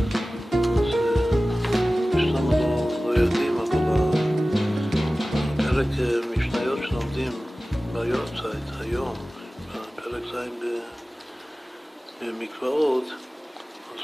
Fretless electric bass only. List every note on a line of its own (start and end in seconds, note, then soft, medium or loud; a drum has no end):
0.00 0.10 G#1 medium
0.38 muted fretless electric bass stroke soft
0.53 0.88 B1 medium
1.16 muted fretless electric bass stroke soft
1.32 1.89 A#1 medium
2.13 2.83 D#2 medium
3.17 3.30 F2 medium
3.58 muted fretless electric bass stroke soft
3.73 4.08 D#2 medium
4.13 4.47 D#3 loud
4.52 4.87 G#2 medium
4.93 5.14 D#2 loud
5.33 5.67 D2 medium
5.72 6.07 C#2 medium
6.37 6.50 B1 medium
6.78 muted fretless electric bass stroke soft
6.92 7.27 C#2 medium
7.58 muted fretless electric bass stroke soft
7.72 8.43 A#1 medium
8.53 8.88 C#2 medium
8.93 9.27 F#1 medium
9.58 9.71 F1 medium
9.98 muted fretless electric bass stroke soft
10.12 10.47 A#1 medium
10.78 muted fretless electric bass stroke soft
10.93 11.27 F#1 medium
11.33 12.03 B1 medium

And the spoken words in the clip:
אז אצלנו לא, לא יודעים, אבל הפרק אה, משניות שלומדים ביורצייט היום, בפרק ז' במקוואות, אז